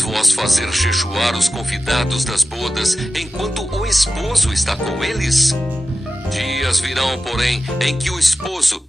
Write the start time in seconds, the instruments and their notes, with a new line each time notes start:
0.05 upright bass G2, low conga, long guiro
0.42 upright bass D#2, upright piano C4 D#4 G4, clean electric guitar G4, high conga, low conga, short guiro
0.61 short guiro
0.78 upright bass F2, clean electric guitar C5, long guiro
0.98 clean electric guitar D5
1.15 upright piano C4 F4 A4, clean electric guitar F5, high conga, short guiro
1.33 clean electric guitar F5, high conga, short guiro
1.52 upright bass C2, low conga, long guiro
1.87 upright bass C2, upright piano C4 F4 A4, high conga, short guiro
2.06 short guiro
2.24 upright bass D2, low conga, long guiro
2.61 upright piano D4 F#4 A4, high conga, short guiro
2.78 high conga, short guiro
2.97 upright bass A1, low conga, long guiro
3.34 upright bass A1, upright piano D4 F#4 C5, clean electric guitar F#4, high conga, short guiro
3.52 short guiro
3.69 upright bass G1, clean electric guitar C5, long guiro
3.87 clean electric guitar D5
4.06 upright piano D4 G4 A#4, clean electric guitar F5, high conga, short guiro
4.24 clean electric guitar G5, high conga, short guiro
4.43 upright bass D2, low conga, long guiro
4.79 upright bass D2, upright piano D4 G4 A#4, high conga, short guiro
4.97 short guiro
5.15 upright bass C2, low conga, long guiro
5.51 upright piano D#4 G4 C5, high conga, short guiro
5.70 high conga, short guiro
5.88 upright bass G2, low conga, long guiro
6.06 clean electric guitar F5
6.24 upright bass G2, upright piano D#4 G4 C5, high conga, short guiro
6.42 clean electric guitar C5, short guiro
6.60 upright bass F2, clean electric guitar G4, long guiro
6.79 clean electric guitar F4
6.97 upright piano F4 A4 C5, clean electric guitar G4, high conga, short guiro
7.15 clean electric guitar F4, short guiro
7.33 upright bass C2, low conga, long guiro
7.68 upright bass C2, upright piano F4 A4 C5, high conga, short guiro
7.87 short guiro
8.06 upright bass D2, long guiro
8.40 upright piano F#4 A4 D5, clean electric guitar D5, high conga, short guiro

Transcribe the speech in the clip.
vós fazer jejuar os convidados das bodas enquanto o esposo está com eles? Dias virão, porém, em que o esposo